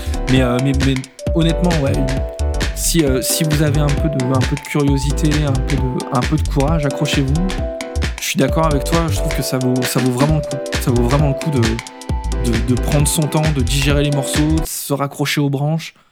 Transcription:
Already playing: grand piano C4 E4 F#4 B4
0.06 sub bass D2, closed hi-hat
0.14 sub bass D1, grand piano C4 E4 F#4 B4, closed hi-hat
0.29 sub bass D1, finger snap, clap, closed hi-hat
0.36 grand piano C4 E4 F#4 B4, vibraphone E5, kick
0.59 grand piano C4 E4 F#4 B4, finger snap, closed hi-hat
0.74 sub bass D2, closed hi-hat
0.81 kick, clap
0.96 finger snap, closed hi-hat
1.04 closed hi-hat
1.19 vibraphone D5, closed hi-hat
1.27 kick
1.42 sub bass G1, closed hi-hat
1.49 grand piano D4 F#4 A4 B4, closed hi-hat
1.64 vibraphone B4, closed hi-hat
1.72 kick, clap
1.87 sub bass G2, closed hi-hat
1.94 sub bass G1, grand piano D4 F#4 A4 B4, vibraphone E5, closed hi-hat
2.09 sub bass G1, finger snap, clap, closed hi-hat
2.17 grand piano D4 F#4 A4 B4, kick
2.39 sub bass D2, grand piano D4 F#4 A4 B4, closed hi-hat
2.54 sub bass G1, grand piano D4 F#4 A4 B4, closed hi-hat
2.62 kick, clap
2.77 closed hi-hat
2.84 sub bass D1, closed hi-hat
2.99 finger snap, closed hi-hat
3.07 sub bass A1, vibraphone D5, kick
3.22 closed hi-hat
3.29 grand piano C4 E4 G4 B4, closed hi-hat
3.44 closed hi-hat
3.52 kick, clap
3.67 sub bass A2, closed hi-hat
3.74 sub bass A1, grand piano C4 E4 G4 B4, closed hi-hat
3.89 sub bass A1, finger snap, clap, closed hi-hat
3.97 grand piano C4 E4 G4 B4, vibraphone E5, kick
4.20 grand piano C4 E4 G4 B4, vibraphone A5, finger snap, closed hi-hat
4.35 sub bass A2, closed hi-hat
4.42 kick, clap
4.57 finger snap, closed hi-hat
4.65 closed hi-hat
4.80 closed hi-hat
4.88 vibraphone A5, kick
5.02 sub bass A1, closed hi-hat
5.10 grand piano C4 E4 G4 B4, closed hi-hat
5.25 closed hi-hat
5.33 kick, clap
5.47 sub bass A2, closed hi-hat
5.55 sub bass A1, grand piano C4 E4 G4 B4, closed hi-hat
5.70 sub bass A1, finger snap, clap, closed hi-hat
5.77 grand piano C4 E4 G4 B4, vibraphone A5, kick
6.00 grand piano C4 E4 G4 B4, closed hi-hat
6.15 closed hi-hat
6.23 kick, clap
6.38 sub bass E2, closed hi-hat
6.45 sub bass G1, closed hi-hat
6.60 sub bass G1, finger snap, closed hi-hat
6.68 sub bass D1, vibraphone D5, kick
6.83 closed hi-hat
6.90 grand piano C4 E4 F#4 B4, closed hi-hat
7.05 closed hi-hat
7.13 kick, clap
7.28 sub bass D2, closed hi-hat
7.35 sub bass D1, grand piano C4 E4 F#4 B4, closed hi-hat
7.50 sub bass D1, finger snap, clap, closed hi-hat
7.58 grand piano C4 E4 F#4 B4, vibraphone E5, kick
7.80 grand piano C4 E4 F#4 B4, finger snap, closed hi-hat
7.96 sub bass D2, closed hi-hat
8.03 kick, clap
8.18 finger snap, closed hi-hat
8.26 closed hi-hat
8.41 vibraphone D5, closed hi-hat
8.48 kick
8.63 sub bass G1, closed hi-hat
8.71 grand piano D4 F#4 A4 B4, kick, closed hi-hat
8.86 vibraphone B4, closed hi-hat
8.94 kick, clap
9.08 sub bass G2, closed hi-hat
9.16 sub bass G1, grand piano D4 F#4 A4 B4, vibraphone E5, closed hi-hat
9.31 sub bass G1, finger snap, clap, closed hi-hat
9.38 grand piano D4 F#4 A4 B4
9.61 grand piano D4 F#4 A4 B4, closed hi-hat
9.76 grand piano D4 F#4 A4 B4, closed hi-hat
9.83 clap
9.98 snare, closed hi-hat
10.06 closed hi-hat
10.21 snare, closed hi-hat
10.28 sub bass A1, violin section C4 E4 G4 B4, vibraphone D5, kick
10.43 closed hi-hat
10.51 grand piano C4 E4 G4 B4, closed hi-hat
10.66 closed hi-hat
10.74 kick, clap
10.89 sub bass A2, closed hi-hat
10.96 sub bass A1, grand piano C4 E4 G4 B4, closed hi-hat
11.11 sub bass A1, finger snap, clap, closed hi-hat
11.19 grand piano C4 E4 G4 B4, vibraphone E5, kick
11.41 grand piano C4 E4 G4 B4, vibraphone A5, finger snap, closed hi-hat
11.56 sub bass A2, closed hi-hat
11.64 kick, clap
11.79 finger snap, closed hi-hat
11.87 closed hi-hat
12.01 closed hi-hat
12.09 vibraphone A5, kick
12.24 sub bass A1, closed hi-hat
12.32 grand piano C4 E4 G4 B4, closed hi-hat
12.47 closed hi-hat
12.54 kick, clap
12.69 sub bass A2, closed hi-hat
12.77 sub bass A1, grand piano C4 E4 G4 B4, closed hi-hat
12.92 sub bass A1, finger snap, clap, closed hi-hat
13.00 grand piano C4 E4 G4 B4, vibraphone A5, kick
13.22 grand piano C4 E4 G4 B4, closed hi-hat
13.37 closed hi-hat
13.45 kick, clap
13.59 sub bass E2, closed hi-hat
13.67 sub bass G1, closed hi-hat
13.82 sub bass G1, finger snap, closed hi-hat
13.90 sub bass D1, violin section F#4, vibraphone D5, kick
14.05 closed hi-hat
14.12 grand piano C4 E4 F#4 B4, closed hi-hat
14.27 closed hi-hat
14.35 kick, clap
14.50 sub bass D2, closed hi-hat
14.57 sub bass D1, grand piano C4 E4 F#4 B4, closed hi-hat

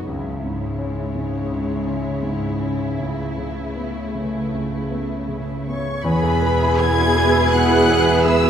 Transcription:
Already playing: grand piano B1 F#2 D#4
0.08 grand piano C#2, cello section C#3, viola section G#3, violin section E4 C#5
0.43 grand piano G#2
0.79 grand piano C#4
1.15 grand piano G#2
1.51 grand piano C#2
1.87 grand piano C#4
2.23 grand piano G#2
2.60 grand piano C#4
2.97 grand piano C#2, viola section A3, violin section B4
3.38 grand piano C#3
3.77 grand piano B3
4.15 grand piano C#3
4.53 grand piano C#2
4.91 grand piano B3
5.28 grand piano C#3
5.67 grand piano B3, flute C#5, violin section C#6
6.03 double bass section E1, cello section E2, grand piano E2, viola section B3 E4, french horn section B3 G#4, violin section G#4 B4 B5, flute B4, cor anglais G#5
6.23 grand piano G#4
6.42 grand piano B4
6.61 grand piano E4
6.79 grand piano G#4, cor anglais B4, flute G#5, violin section G#6
6.98 grand piano F#4
7.16 grand piano G#4
7.34 grand piano E4
7.52 grand piano B2, flute F#5, cor anglais G#5, violin section F#6
7.70 grand piano G#4
7.89 grand piano B4
8.07 grand piano E4
8.24 grand piano G#4, cor anglais B4, flute E5, violin section E6
8.42 grand piano F#4

